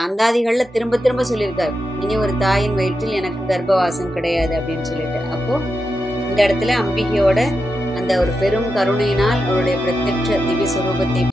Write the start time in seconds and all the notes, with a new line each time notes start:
0.55 B1 B2 D4 F#4 F#5 D6 D#6
1.51 D6
3.74 A4
4.38 B1 B2 B3 F#4 B4 D5 F#5, taiko
4.70 B2 E4 E5
5.03 B2
5.35 B2
5.67 B2 F#4
5.99 B3
6.30 B2 E4
6.62 B2
6.95 B2
7.26 B2
7.57 B2 A4 C#6
7.90 B3
8.21 B1 B2 B3 D4 E4 B4 E5 G5 D6 A6, taiko
8.54 B2
8.86 B2 D#6
9.17 B2, taiko
9.48 B2 F#4
9.81 B3 D6
10.13 B2 E4
10.45 B2
10.77 B2
11.09 B2